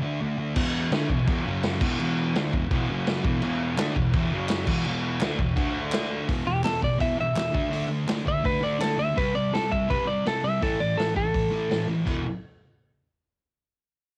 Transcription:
0.02 distorted electric guitar D3 A3 D4
0.21 distorted electric guitar D3 A3
0.38 distorted electric guitar D3 A3
0.55 distorted electric guitar E2 B2 E3, kick, crash
0.91 distorted electric guitar D3 A3 D4, snare, crash
1.10 distorted electric guitar E2 B2, kick
1.27 distorted electric guitar E2 B2 E3, kick, crash
1.46 distorted electric guitar F#2 C#3 F#3
1.63 snare, crash
1.81 distorted electric guitar E2 B2 E3, kick, crash
1.99 distorted electric guitar E2 B2 E3, crash
2.35 distorted electric guitar D3 A3 D4, snare, crash
2.53 distorted electric guitar E2 B2, kick
2.71 distorted electric guitar E2 B2 E3, kick, crash
2.88 distorted electric guitar F#2 C#3 F#3
3.07 snare, crash
3.24 distorted electric guitar E2 B2 E3, kick
3.42 distorted electric guitar E2 B2 E3, crash
3.77 distorted electric guitar D3 A3 D4, snare, clap, crash
3.96 distorted electric guitar E2 B2, kick
4.13 distorted electric guitar E2 B2 E3, kick, crash
4.32 distorted electric guitar F#2 C#3 F#3
4.49 snare, clap, crash
4.67 distorted electric guitar E2 B2 E3, kick, crash
4.85 distorted electric guitar E2 B2 E3, crash
5.20 distorted electric guitar D3 A3 D4, snare, clap, crash
5.39 distorted electric guitar E2 B2, kick
5.56 distorted electric guitar D3 A3 D4, kick, crash
5.92 snare, clap, crash
6.28 distorted electric guitar E2 B2 E3, kick, open hi-hat
6.47 distorted electric guitar E2 B2, electric slide guitar G4
6.64 distorted electric guitar E2 B2, electric slide guitar A4, snare, clap, open hi-hat
6.82 distorted electric guitar E2 B2, electric slide guitar D5, kick
6.99 distorted electric guitar E2 B2 E3, electric slide guitar E5, kick, open hi-hat
7.18 distorted electric guitar E2 B2, electric slide guitar E5
7.35 distorted electric guitar E2 B2, snare, clap, open hi-hat
7.53 distorted electric guitar D3 A3 D4, kick
7.71 distorted electric guitar D3 A3 D4, open hi-hat
7.88 distorted electric guitar D3 A3
8.07 distorted electric guitar D3 A3, snare, clap, open hi-hat
8.25 distorted electric guitar D3 A3, electric slide guitar E5, kick
8.43 distorted electric guitar D3 A3, electric slide guitar B4, kick, open hi-hat
8.61 distorted electric guitar D3 A3 D4, electric slide guitar D5
8.80 distorted electric guitar D3 A3, electric slide guitar A4, snare, clap, open hi-hat
8.98 distorted electric guitar D3 A3, electric slide guitar E5
9.16 distorted electric guitar C3 G3 C4, electric slide guitar B4, kick, open hi-hat
9.35 distorted electric guitar C3 G3, electric slide guitar D5
9.53 distorted electric guitar C3 G3, electric slide guitar A4, snare, open hi-hat
9.71 distorted electric guitar C3 G3, electric slide guitar E5, kick
9.88 distorted electric guitar C3 G3 C4, electric slide guitar B4, kick, open hi-hat
10.07 distorted electric guitar C3 G3, electric slide guitar D5
10.26 distorted electric guitar C3 G3, electric slide guitar A4, snare, open hi-hat
10.44 distorted electric guitar C3 G3, electric slide guitar E5
10.62 distorted electric guitar A2 E3 A3, electric slide guitar A4, kick, open hi-hat
10.80 distorted electric guitar A2 E3, electric slide guitar D5
10.97 distorted electric guitar A2 E3, electric slide guitar A4, snare, open hi-hat
11.15 distorted electric guitar A2 E3, electric slide guitar A4, kick
11.34 distorted electric guitar A2 E3, kick, open hi-hat
11.51 distorted electric guitar A2 E3 A3
11.70 distorted electric guitar A2 E3, snare, open hi-hat
11.88 distorted electric guitar A2 E3
12.06 distorted electric guitar E2 B2 E3, kick, crash

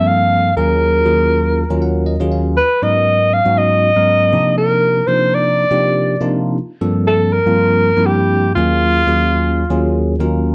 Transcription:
Already playing: tine electric piano G2 F3 A#3 C4 D4 A4
0.07 alto saxophone F5
0.56 tine electric piano D#2 F#3 A#3 C#4 F4 G#4, alto saxophone A#4
1.05 tine electric piano D#2 F#3 A#3 C#4 F4 G#4
1.70 tine electric piano D#2 F#3 A#3 C#4 F4 A#4
1.82 tine electric piano F#5
2.06 tine electric piano D#5
2.20 tine electric piano D#2 F#3 A#3 C#4 F4 G#4
2.32 tine electric piano F5
2.57 alto saxophone B4
2.82 tine electric piano G#2 F#3 B3 C#4 D#4 A#4, alto saxophone D#5
3.34 alto saxophone F5
3.45 tine electric piano G#2 F#3 B3 C#4 D#4 F#4
3.58 alto saxophone D#5
3.95 tine electric piano G#2 F#3 B3 C#4 D#4 A#4
4.32 tine electric piano C3 F3 A#3 D4 D#4 G4
4.58 alto saxophone A#4
5.07 tine electric piano C3 F3 A#3 D4 D#4 A#4, alto saxophone C5
5.35 alto saxophone D5
5.71 tine electric piano C3 F3 A#3 D4 D#4 G4
6.20 tine electric piano C3 F3 A#3 D4 D#4 F4
6.81 tine electric piano G2 F3 A#3 C4 D4 A4
7.07 alto saxophone A4
7.33 alto saxophone A#4
7.46 tine electric piano G2 F3 A#3 C4 D4 F4
7.97 tine electric piano G2 F3 A#3 C4 D4 E4
8.06 alto saxophone G4
8.55 tine electric piano D#2 F#3 A#3 C#4 F4 G#4, alto saxophone F4
9.07 tine electric piano D#2 F#3 A#3 C#4 F4 G#4
9.70 tine electric piano D#2 F#3 A#3 C#4 F4 G#4
10.19 tine electric piano D#2 F#3 A#3 C#4 F4 A#4

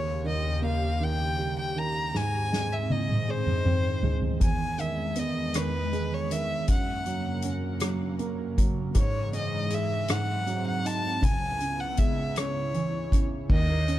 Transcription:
Already playing: upright piano D#2, analog synth pad D#2 C#3 G4, violin C#5
0.24 upright piano D#3, violin D#5
0.62 upright piano A#3, violin F5
1.00 upright piano D#3, violin G5
1.39 upright piano G3
1.59 violin G5
1.76 upright piano D#3, violin A#5
2.14 analog synth pad G#2 D#3 C4, upright piano G#2, violin G#5, snare
2.52 upright piano G#3, snare
2.72 violin E5
2.90 upright piano D#4, violin D#5, high tom
3.09 mid tom
3.28 upright piano G#3, violin C5
3.46 mid tom
3.65 upright piano C4, mid tom
4.03 upright piano G#3, floor tom
4.22 floor tom
4.40 upright piano E2, analog synth pad E2 G#3, violin G#5, kick, closed hi-hat
4.78 upright piano D#3, violin E5, closed hi-hat
5.15 upright piano B3, violin D#5, closed hi-hat
5.54 upright piano D#3, violin B4, cross-stick, closed hi-hat
5.93 upright piano G#3, closed hi-hat
6.14 violin C#5
6.31 upright piano D#3, violin E5, closed hi-hat
6.68 upright piano F#2, analog synth pad F#2 C#3 A#3, violin F#5, kick, closed hi-hat
7.06 upright piano F#3, closed hi-hat
7.42 upright piano C#4, closed hi-hat
7.80 upright piano F#3, cross-stick, closed hi-hat
8.19 upright piano A#3, closed hi-hat
8.57 upright piano F#3, kick, closed hi-hat
8.95 upright piano G#2, analog synth pad G#2 E3 G#3, violin C#5, kick, closed hi-hat
9.33 upright piano G#3, violin D#5, closed hi-hat
9.70 upright piano G#4, violin E5, closed hi-hat
10.08 upright piano G#2, analog synth pad F#3 C4, violin F#5, cross-stick, closed hi-hat
10.47 upright piano F#3, closed hi-hat
10.67 violin F#5
10.85 upright piano D#4, violin A5, closed hi-hat
11.22 upright piano C#2, analog synth pad C#3 B3 E4, violin G#5, kick, closed hi-hat
11.60 upright piano C#3, closed hi-hat
11.80 violin F#5
11.97 upright piano G#3, violin E5, kick, closed hi-hat
12.36 upright piano C#3, violin C#5, cross-stick, closed hi-hat
12.74 upright piano E3, closed hi-hat
13.12 upright piano C#3, kick, closed hi-hat
13.49 fingered electric bass D#2, upright piano D#3, analog synth pad C#5 F#5 D#6, violin D#5, kick, crash
13.69 upright piano A#3
13.88 upright piano C#4, closed hi-hat

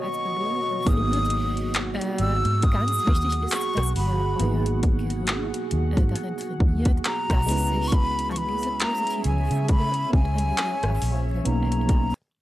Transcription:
Already playing: ambient pad B2 F#4 C#5 D#5, tine electric piano D#3 A#3 B3 C#4 F#4
0.00 flute C#6
0.85 fingered electric bass G#1, tine electric piano F#3 A#3 B3 D#4, ambient pad G#4 F#5, flute D#6, kick, closed hi-hat
0.90 tine electric piano G#4
1.13 closed hi-hat
1.30 closed hi-hat
1.57 closed hi-hat
1.74 clap, closed hi-hat
2.01 closed hi-hat
2.18 fingered electric bass G#1, flute E6, closed hi-hat
2.45 fingered electric bass G#2, closed hi-hat
2.62 flute D#6, kick, closed hi-hat
2.88 closed hi-hat
3.07 fingered electric bass D#2, kick
3.32 closed hi-hat
3.51 flute C#6, clap, closed hi-hat
3.77 fingered electric bass B1, cross-stick, closed hi-hat
3.96 fingered electric bass G1, flute B5, open hi-hat
4.38 fingered electric bass G#1, tine electric piano F#3 A#3 B3 D#4, closed hi-hat
4.43 tine electric piano G#4
4.66 closed hi-hat
4.83 kick, closed hi-hat
5.10 closed hi-hat
5.27 clap, closed hi-hat
5.54 closed hi-hat
5.71 fingered electric bass D#2, closed hi-hat
5.97 fingered electric bass G#2, kick, closed hi-hat
6.16 closed hi-hat
6.41 closed hi-hat
6.60 fingered electric bass D#2, kick
6.85 kick, closed hi-hat
7.04 flute A#5, clap, closed hi-hat
7.30 fingered electric bass B1, kick, cross-stick, closed hi-hat
7.46 fingered electric bass C#2, tine electric piano G#3 B3 C#4 E4, ambient pad C#4 G#4 C#5 E5, open hi-hat
7.51 tine electric piano B4
7.88 flute C#6
7.92 flute B5, kick, closed hi-hat
8.19 closed hi-hat
8.32 flute C#6
8.36 flute B5, closed hi-hat
8.63 closed hi-hat
8.80 flute A#5, clap, closed hi-hat
9.07 closed hi-hat
9.24 fingered electric bass C#2, flute G#5, closed hi-hat
9.51 fingered electric bass C#3, closed hi-hat
9.68 flute B5, kick, closed hi-hat
9.94 closed hi-hat
10.13 fingered electric bass C#2, flute G#5, kick
10.38 closed hi-hat
10.57 clap, closed hi-hat
10.83 fingered electric bass G#1, cross-stick, closed hi-hat
11.02 fingered electric bass A#1, open hi-hat
11.43 fingered electric bass B1, tine electric piano F#3 B3 C#4 D#4, ambient pad F#4 D#5, flute A#5, closed hi-hat
11.48 tine electric piano A#3
11.72 closed hi-hat
11.89 kick, closed hi-hat

